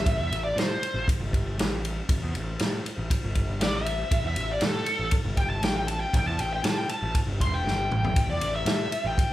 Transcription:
0.00 0.17 E5 loud
0.06 0.17 A1 loud
0.06 kick loud
0.06 ride medium
0.18 0.29 E2 medium
0.18 0.43 E5 medium
0.31 0.52 A1 medium
0.31 ride medium
0.44 0.57 D5 medium
0.56 0.77 A2 medium
0.56 1.06 C5 medium
0.56 snare loud
0.56 ride medium
0.83 ride medium
0.94 1.05 A1 medium
1.08 kick loud
1.08 ride loud
1.20 1.59 G1 medium
1.33 kick medium
1.33 ride medium
1.59 2.00 A1 medium
1.59 snare loud
1.59 ride loud
1.85 ride medium
2.09 2.19 A1 medium
2.09 kick loud
2.09 ride loud
2.22 2.32 E2 loud
2.35 2.56 A1 medium
2.35 ride medium
2.59 2.81 A2 medium
2.59 snare medium
2.59 ride medium
2.86 ride medium
2.98 3.08 A1 medium
3.10 kick loud
3.10 ride loud
3.24 3.61 G1 medium
3.35 kick medium
3.35 ride medium
3.61 4.03 A1 loud
3.61 3.74 D5 loud
3.61 snare loud
3.61 ride medium
3.76 4.24 E5 loud
3.86 ride medium
4.11 4.22 A1 medium
4.11 kick loud
4.11 ride loud
4.24 4.34 E2 medium
4.24 4.50 E5 medium
4.36 4.57 A1 medium
4.36 ride medium
4.53 4.63 D5 medium
4.61 4.83 A2 medium
4.61 snare loud
4.61 ride medium
4.65 5.13 A4 loud
4.86 ride medium
4.99 5.10 A1 medium
5.11 kick loud
5.11 ride medium
5.25 5.63 G1 loud
5.37 5.49 G5 medium
5.37 kick medium
5.37 ride medium
5.50 5.63 A5 medium
5.63 6.04 A1 medium
5.63 5.75 G5 medium
5.63 snare medium
5.63 ride medium
5.76 5.87 G5 loud
5.87 6.00 A5 medium
5.87 ride medium
6.00 6.13 G5 loud
6.14 6.24 A1 loud
6.14 6.27 G5 loud
6.14 kick loud
6.14 ride medium
6.26 6.37 E2 loud
6.26 6.40 A5 medium
6.39 6.60 A1 medium
6.39 6.52 G5 medium
6.39 ride medium
6.53 6.64 G5 medium
6.64 6.85 A2 medium
6.64 6.78 A5 loud
6.64 snare loud
6.64 ride medium
6.78 6.89 G5 medium
6.89 7.14 A5 loud
6.89 ride medium
7.02 7.13 A1 medium
7.15 kick loud
7.15 ride medium
7.27 7.40 G1 medium
7.40 7.64 E1 medium
7.40 7.53 C6 loud
7.40 kick medium
7.40 ride medium
7.54 8.27 G5 medium
7.65 7.88 G1 medium
7.65 snare medium
7.91 8.13 A1 medium
7.91 mid tom medium
8.04 floor tom medium
8.16 8.27 A1 medium
8.16 kick loud
8.16 ride loud
8.28 8.39 E2 medium
8.28 8.54 D5 loud
8.41 8.62 A1 medium
8.41 ride medium
8.56 9.04 E5 loud
8.65 8.87 A2 medium
8.65 snare loud
8.65 ride medium
8.92 ride medium
9.04 9.15 A1 medium
9.04 9.33 G5 loud
9.18 kick loud
9.18 ride medium

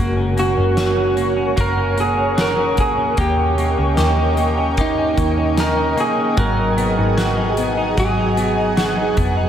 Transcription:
0.00 0.54 F#1 medium
0.00 0.27 F#3 medium
0.00 0.36 A#3 medium
0.00 0.16 C#4 medium
0.00 0.76 F#4 medium
0.00 6.34 A#4 medium
0.00 3.14 C#5 medium
0.00 3.14 F#5 medium
0.00 6.34 C#6 medium
0.17 0.57 C#4 soft
0.37 1.16 A#3 medium
0.37 1.60 F#4 medium
0.37 closed hi-hat medium
0.57 1.54 F#1 medium
0.57 0.97 C#4 soft
0.77 1.56 F#4 medium
0.77 snare medium
0.77 closed hi-hat medium
0.97 1.36 C#4 soft
1.17 1.56 A#3 medium
1.17 closed hi-hat soft
1.37 1.77 C#4 medium
1.57 2.78 F#1 medium
1.57 1.96 A#3 medium
1.57 2.36 F#4 medium
1.57 kick medium
1.57 closed hi-hat medium
1.61 2.00 A#4 medium
1.77 2.17 C#4 medium
1.97 2.77 A#3 medium
1.97 2.40 G#4 medium
1.97 closed hi-hat soft
2.17 2.57 C#4 medium
2.37 3.17 F#4 medium
2.37 2.80 A#4 medium
2.37 snare medium
2.37 closed hi-hat medium
2.57 2.97 C#4 medium
2.77 3.16 C#2 medium
2.77 3.17 A#3 medium
2.77 3.20 G#4 medium
2.77 kick medium
2.77 closed hi-hat medium
2.97 3.37 C#4 soft
3.17 3.75 D#2 medium
3.17 3.57 A#3 medium
3.17 3.96 G4 medium
3.17 4.35 G4 medium
3.17 9.49 D#5 medium
3.17 6.35 G5 medium
3.17 kick loud
3.17 closed hi-hat medium
3.38 3.76 C#4 medium
3.58 4.37 A#3 medium
3.58 closed hi-hat soft
3.78 3.97 C#2 medium
3.78 4.17 C#4 soft
3.97 5.14 D#2 medium
3.97 4.77 G4 medium
3.97 snare medium
3.97 closed hi-hat medium
4.18 4.56 C#4 medium
4.37 4.77 A#3 medium
4.37 closed hi-hat soft
4.57 4.97 C#4 medium
4.77 5.17 A#3 medium
4.77 5.62 D#4 medium
4.77 5.58 G4 medium
4.77 kick medium
4.77 closed hi-hat medium
4.98 5.36 C#4 medium
5.18 5.94 D#2 medium
5.18 5.96 A#3 medium
5.18 kick medium
5.18 closed hi-hat soft
5.37 5.76 C#4 medium
5.58 6.00 A#4 medium
5.58 snare medium
5.58 closed hi-hat medium
5.77 6.16 C#4 medium
5.97 6.45 A#3 medium
5.97 6.39 G#4 medium
5.97 closed hi-hat medium
6.17 6.45 C#4 medium
6.37 6.95 G#1 medium
6.37 7.97 F#3 medium
6.37 7.17 F#4 medium
6.37 9.49 G#4 medium
6.37 7.54 A#4 medium
6.37 9.49 F#5 medium
6.37 9.49 G#5 medium
6.37 kick loud
6.37 closed hi-hat medium
6.57 6.96 D#4 medium
6.77 7.56 B3 medium
6.77 closed hi-hat medium
6.98 7.94 G#1 medium
6.98 7.36 D#4 medium
7.17 7.98 F#4 medium
7.17 snare medium
7.17 closed hi-hat medium
7.37 7.76 D#4 medium
7.57 8.36 B3 medium
7.57 closed hi-hat soft
7.77 8.16 D#4 medium
7.97 9.13 G#1 medium
7.97 9.49 F#3 medium
7.97 8.77 F#4 medium
7.97 8.75 G#4 medium
7.97 kick medium
7.97 closed hi-hat medium
8.18 8.56 D#4 medium
8.37 9.16 B3 medium
8.37 closed hi-hat soft
8.57 8.96 D#4 medium
8.77 9.49 F#4 medium
8.77 snare medium
8.77 closed hi-hat medium
8.97 9.36 D#4 medium
9.17 9.49 F1 medium
9.17 9.49 B3 medium
9.17 kick medium
9.17 closed hi-hat soft
9.37 9.49 D#4 medium

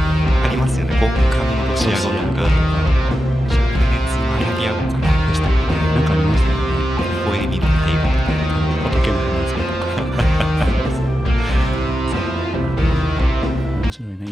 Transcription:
0.00 0.25 D#2 medium
0.00 0.25 D#3 medium
0.00 1.12 G4 medium
0.00 1.12 C5 medium
0.00 1.12 E5 medium
0.26 0.50 C2 medium
0.26 0.48 C3 medium
0.26 kick medium
0.49 0.90 C2 medium
0.49 0.84 C3 medium
0.49 snare loud
0.49 open hi-hat medium
0.91 1.14 A#2 medium
0.91 1.15 A#3 loud
0.91 kick medium
1.15 1.77 C2 loud
1.15 1.80 C3 loud
1.15 3.73 G4 medium
1.15 3.73 C5 medium
1.15 3.73 E5 medium
1.15 kick loud
1.15 open hi-hat medium
1.80 2.20 F2 loud
1.80 2.21 F3 loud
1.80 snare loud
1.80 open hi-hat soft
2.02 snare soft
2.21 2.44 C2 medium
2.21 2.41 C3 medium
2.45 2.84 D#2 medium
2.45 2.86 D#3 loud
2.45 kick loud
2.45 open hi-hat medium
2.86 3.08 C2 medium
2.86 3.08 C3 medium
2.86 kick medium
3.09 3.48 C2 medium
3.09 3.43 C3 medium
3.09 snare loud
3.09 open hi-hat soft
3.51 3.74 A#2 medium
3.51 3.74 A#3 loud
3.51 kick loud
3.74 4.36 C2 loud
3.74 4.38 C3 loud
3.74 6.32 G4 medium
3.74 6.32 C5 medium
3.74 6.32 E5 medium
3.74 kick loud
3.74 open hi-hat medium
4.38 4.78 F2 loud
4.38 4.79 F3 loud
4.38 snare loud
4.38 open hi-hat soft
4.80 5.03 C2 medium
4.80 4.99 C3 medium
5.03 5.43 D#2 medium
5.03 5.44 D#3 medium
5.03 kick loud
5.03 open hi-hat medium
5.46 5.68 C2 medium
5.46 5.68 C3 medium
5.46 kick loud
5.69 6.30 D#2 medium
5.69 6.33 D#3 medium
5.69 snare loud
5.69 open hi-hat medium
6.33 6.94 C2 loud
6.33 6.97 C3 loud
6.33 8.89 G4 medium
6.33 8.90 C5 medium
6.33 8.90 E5 medium
6.33 kick loud
6.33 open hi-hat medium
6.98 7.36 F2 medium
6.98 7.38 F3 medium
6.98 snare medium
6.98 open hi-hat soft
7.20 snare soft
7.39 7.61 C2 medium
7.39 7.58 C3 medium
7.63 8.02 D#2 medium
7.63 8.03 D#3 loud
7.63 kick loud
7.63 open hi-hat medium
8.04 8.26 C2 medium
8.04 8.27 C3 loud
8.04 kick loud
8.27 8.88 D#2 medium
8.27 8.90 D#3 medium
8.27 snare loud
8.27 open hi-hat soft
8.70 snare medium
8.81 floor tom medium
8.90 9.52 C2 medium
8.90 9.55 C3 loud
8.90 kick loud
8.90 crash loud
8.95 9.41 E3 soft
8.95 9.41 G3 soft
8.95 9.42 C4 medium
9.56 9.95 F2 medium
9.56 9.96 F3 medium
9.56 snare medium
9.56 open hi-hat medium
9.78 snare soft
9.98 10.19 C2 medium
9.98 10.16 C3 medium
9.98 10.20 D5 medium
10.20 10.59 D#2 medium
10.20 10.61 D#3 medium
10.20 10.41 C5 medium
10.20 kick loud
10.20 open hi-hat medium
10.42 10.63 D5 medium
10.61 10.83 C2 medium
10.61 10.84 C3 medium
10.61 10.85 C5 medium
10.61 kick medium
10.85 11.23 C2 medium
10.85 11.19 C3 medium
10.85 11.06 A4 medium
10.85 snare loud
10.85 open hi-hat medium
11.08 11.28 G4 medium
11.26 11.48 A#2 medium
11.26 11.48 A#3 loud
11.26 11.49 A4 medium
11.26 kick loud
11.49 12.10 C2 loud
11.49 12.13 C3 loud
11.49 11.71 G4 medium
11.49 kick loud
11.49 open hi-hat medium
11.72 11.91 E4 medium
11.92 13.82 E4 medium
12.13 12.52 F2 loud
12.13 12.54 F3 loud
12.13 snare loud
12.13 open hi-hat medium
12.35 snare soft
12.54 12.76 C2 medium
12.54 12.73 C3 medium
12.54 12.93 E3 soft
12.54 12.93 G3 soft
12.54 12.93 C4 medium
12.78 13.17 D#2 medium
12.78 13.18 D#3 medium
12.78 kick loud
12.78 open hi-hat medium
13.19 13.41 C2 medium
13.19 13.42 C3 loud
13.19 kick medium
13.42 13.81 C2 medium
13.42 13.76 C3 medium
13.42 snare loud
13.42 open hi-hat medium
13.84 13.90 A#2 medium
13.84 13.90 A#3 loud
13.84 kick loud

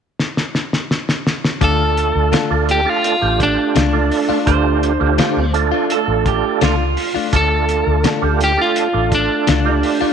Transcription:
0.19 snare medium
0.37 snare medium
0.55 snare medium
0.73 snare medium
0.91 snare medium
1.09 snare medium
1.27 snare medium
1.45 snare loud
1.61 2.11 D2 medium
1.61 1.83 D3 medium
1.61 2.37 A3 medium
1.61 1.83 A3 medium
1.61 2.38 D4 medium
1.61 1.83 D4 medium
1.61 2.38 F4 medium
1.61 1.83 F4 medium
1.61 2.38 A4 medium
1.61 2.67 A4 medium
1.61 kick loud
1.61 closed hi-hat medium
1.97 closed hi-hat medium
2.15 2.32 D2 medium
2.32 2.54 D3 medium
2.32 2.54 A3 medium
2.32 2.55 D4 medium
2.32 2.55 F4 medium
2.32 snare loud
2.32 closed hi-hat medium
2.50 2.84 D2 medium
2.50 2.81 A3 medium
2.50 2.81 D4 medium
2.50 2.81 F4 medium
2.50 2.82 A4 medium
2.69 2.89 G4 medium
2.69 closed hi-hat medium
2.85 3.16 A3 medium
2.85 3.16 D4 medium
2.85 3.17 F4 medium
2.85 3.17 A4 medium
2.89 3.40 F4 medium
3.04 closed hi-hat medium
3.21 3.55 A1 medium
3.21 3.83 A3 medium
3.21 3.83 D4 medium
3.21 3.83 F4 medium
3.21 3.83 G4 medium
3.40 5.52 D4 medium
3.40 kick medium
3.40 closed hi-hat medium
3.75 4.09 C#2 medium
3.75 3.97 D3 medium
3.75 3.97 A3 medium
3.75 3.98 D4 medium
3.75 3.98 F4 medium
3.75 snare loud
3.75 closed hi-hat medium
3.92 4.39 A3 medium
3.92 4.39 D4 medium
3.92 4.39 F4 medium
3.92 4.39 A4 medium
4.12 open hi-hat medium
4.29 4.51 A3 soft
4.29 4.51 D4 medium
4.29 4.50 F4 medium
4.29 muted fingered electric bass stroke soft
4.46 4.97 D2 medium
4.46 4.92 A3 medium
4.46 4.93 D4 medium
4.46 4.93 F4 medium
4.46 4.93 G4 loud
4.46 5.87 C5 loud
4.46 kick loud
4.46 closed hi-hat medium
4.83 closed hi-hat medium
4.99 5.17 D2 medium
4.99 5.46 A3 medium
4.99 5.46 D4 medium
4.99 5.46 F4 medium
4.99 5.46 G4 medium
5.18 5.40 D3 medium
5.18 5.40 A3 medium
5.18 5.40 D4 medium
5.18 5.41 F4 medium
5.18 snare loud
5.18 closed hi-hat medium
5.37 5.70 D2 medium
5.54 6.76 A3 medium
5.54 6.76 D4 medium
5.54 6.76 F4 medium
5.54 6.76 A4 medium
5.54 closed hi-hat medium
5.72 5.95 A3 soft
5.72 5.94 D4 soft
5.72 5.93 F4 medium
5.90 6.26 A4 medium
5.90 closed hi-hat medium
6.08 6.41 A1 medium
6.26 6.61 G4 medium
6.26 kick medium
6.26 closed hi-hat soft
6.61 6.95 C#2 medium
6.61 6.83 D3 medium
6.61 6.83 A3 medium
6.61 6.83 D4 medium
6.61 6.84 F4 medium
6.61 7.15 F4 medium
6.61 snare loud
6.61 closed hi-hat medium
6.97 open hi-hat medium
7.15 7.37 A3 soft
7.15 7.37 D4 soft
7.15 7.36 F4 medium
7.15 muted fingered electric bass stroke soft
7.33 7.83 D2 medium
7.33 8.09 A3 medium
7.33 8.09 D4 medium
7.33 8.09 F4 medium
7.33 8.10 A4 medium
7.33 8.39 A4 medium
7.33 kick loud
7.33 closed hi-hat medium
7.69 closed hi-hat medium
7.87 8.03 D2 medium
8.04 8.26 D3 medium
8.04 8.26 A3 medium
8.04 8.26 D4 medium
8.04 8.27 F4 medium
8.04 snare loud
8.04 closed hi-hat medium
8.22 8.55 D2 medium
8.22 8.53 A3 medium
8.22 8.53 D4 medium
8.22 8.53 F4 medium
8.22 8.53 G4 medium
8.41 8.59 G4 medium
8.41 snare soft
8.41 closed hi-hat medium
8.57 8.88 A3 medium
8.57 8.88 D4 medium
8.57 8.89 F4 medium
8.57 8.89 A4 medium
8.61 9.12 F4 medium
8.76 closed hi-hat medium
8.93 9.27 A1 medium
8.93 9.54 A3 medium
8.93 9.55 D4 medium
8.93 9.55 F4 medium
8.93 9.55 A4 medium
9.12 10.12 D4 medium
9.12 kick medium
9.12 closed hi-hat medium
9.47 9.81 C#2 medium
9.47 9.69 D3 medium
9.47 9.69 A3 medium
9.47 9.69 D4 medium
9.47 9.70 F4 medium
9.47 snare loud
9.47 closed hi-hat medium
9.65 10.11 A3 medium
9.65 10.11 D4 medium
9.65 10.11 F4 medium
9.65 10.11 G4 medium
9.83 open hi-hat medium
10.01 10.12 A3 soft
10.01 10.12 D4 medium
10.01 10.12 F4 medium
10.01 muted fingered electric bass stroke soft

